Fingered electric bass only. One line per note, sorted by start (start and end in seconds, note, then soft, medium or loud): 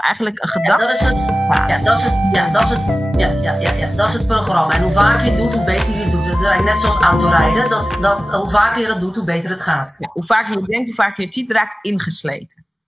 1.02 1.26 C2 medium
1.28 2.04 G2 medium
2.08 2.32 G2 loud
2.61 3.16 G2 medium
3.14 3.38 C2 medium
3.41 4.16 G2 medium
4.20 4.44 G2 loud
4.74 5.23 C2 medium